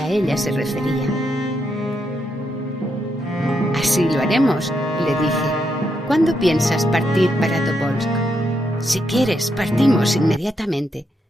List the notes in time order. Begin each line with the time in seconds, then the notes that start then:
0.04 G#3 A#3 G#4 C5, ride
0.24 C#3 A#3
0.30 C4 G#4
0.44 ride
0.68 C4, snare
0.83 ride
1.08 C4, snare
1.23 ride
1.47 ride
1.62 G#3, ride
1.86 ride
2.02 ride
2.41 ride
2.65 ride
2.81 snare, ride
3.20 F3, ride
3.40 C#3 A#3
3.46 C4 G#4
3.60 snare, ride
3.84 D#3, snare
3.99 ride
4.24 snare
4.39 ride
4.62 D#3, ride
4.78 ride
5.18 ride
5.57 ride
5.82 snare
5.97 ride
6.22 snare
6.36 A#3 D#5, ride
6.56 A#2 D#3
6.61 G#3 A#3
6.65 G#4
6.76 ride
7.00 C#4, snare
7.15 ride
7.40 C#4, snare
7.55 ride
7.78 ride
7.94 A#3, ride
8.18 ride
8.34 ride
8.73 ride
8.97 ride
9.12 snare, ride
9.52 G#3 F#5, ride
9.71 A#2 D#3
9.76 G#3 A#3
9.80 G#4
9.92 snare, ride
10.16 F#3, snare
10.31 ride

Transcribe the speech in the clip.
a ella se refería. Así lo haremos, le dije. ¿Cuándo piensas partir para Tobolsk? Si quieres, partimos inmediatamente,